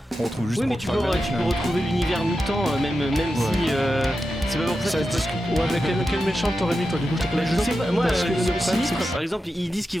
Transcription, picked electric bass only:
1.13 D1
1.25 D1
1.39 D1
1.51 G1
1.63 D1
1.77 D1
2.02 A#1
2.13 D1
2.26 D1
2.40 C2
2.51 D1
2.64 D1
2.78 D1
2.90 D1
3.04 D1
3.16 D1
3.29 D1
3.41 D1
3.54 G1
3.67 D1
3.80 D1
4.04 A#1
4.20 D1
4.31 D1
4.42 C2
4.56 D1
4.70 D1
4.82 D1
4.94 D1
5.07 D1
5.18 A#1
5.32 A#1
5.45 A#1
5.57 D#2
5.72 A#1
5.85 A#1
6.07 F2
6.22 A#1
6.34 A#1
6.45 G2
6.59 A#1
6.72 A#1
6.84 A#1
6.96 A#1
7.08 A#1
7.21 A#1
7.33 A#1
7.45 A#1
7.58 D#2
7.70 A#1
7.84 A#1
8.10 F2
8.22 A#1
8.35 A#1
8.48 G2
8.60 A#1
8.72 A#1
8.97 F2

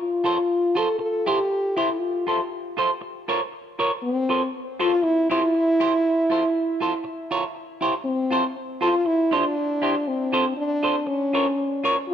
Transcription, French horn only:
0.00 F4
0.77 A4
1.00 A4
1.27 G4
1.78 E4
1.99 F4
4.02 C4
4.81 F4
5.03 E4
5.31 E4
8.05 C4
8.83 F4
9.06 E4
9.33 D4
10.08 C4
10.57 D4
11.07 C#4
12.07 F4

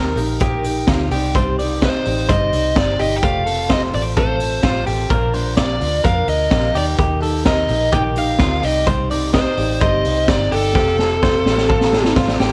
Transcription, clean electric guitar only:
Already playing: A#4
0.41 G4
0.88 F4
1.12 G4
1.35 C5
1.59 D5
1.82 D#5
2.29 C5
2.99 G4
3.23 G4
3.46 A4
3.70 C5
4.17 A4
4.63 F4
4.87 G4
5.10 A#4
5.34 C5
5.57 D5
6.04 A#4
6.75 G4
6.99 G4
7.22 A4
7.46 A#4
7.92 G4
8.40 F4
8.63 G4
8.87 C5
9.11 D5
9.34 D#5
9.81 C5
10.52 G4
10.75 G4
10.99 A4
11.23 C5
11.69 A4
12.16 F4
12.40 G4

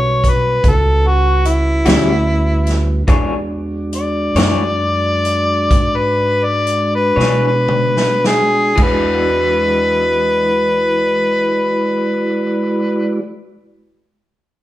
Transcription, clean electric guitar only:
1.85 A2 G3 C#4 F#4
3.08 E3 D4 G#4 C#5
4.36 E3 D4 G#4 C#5
7.16 E3 D4 G#4 C#5
8.76 E3 G#3
8.80 D4 F#4

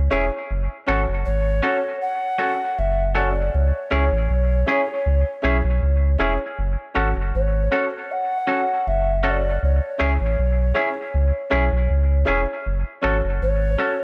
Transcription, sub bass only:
0.12 E1
0.51 F#1
0.89 G#1
1.08 F#1
1.27 G#1
2.79 F#1
3.54 C#2
3.92 C#2
4.12 A1
4.30 B1
5.06 C#2
5.44 B1
5.64 B1
5.82 C#2
6.20 E1
6.59 F#1
6.96 G#1
7.17 F#1
7.35 G#1
8.87 F#1
9.63 C#2
10.01 C#2
10.20 A1
10.39 B1
11.14 C#2
11.52 B1
11.72 B1
11.90 C#2
12.28 E1
12.66 F#1
13.04 G#1
13.24 F#1
13.42 G#1

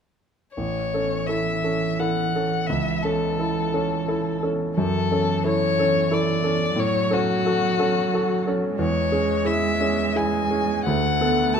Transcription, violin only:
0.55 C#5
1.27 E5
1.99 F#5
2.66 E5
3.03 A4
4.78 A4
5.46 C#5
6.14 D5
6.80 C#5
7.13 F#4
8.81 C#5
9.46 E5
10.17 G#5
10.84 F#5
11.54 A5

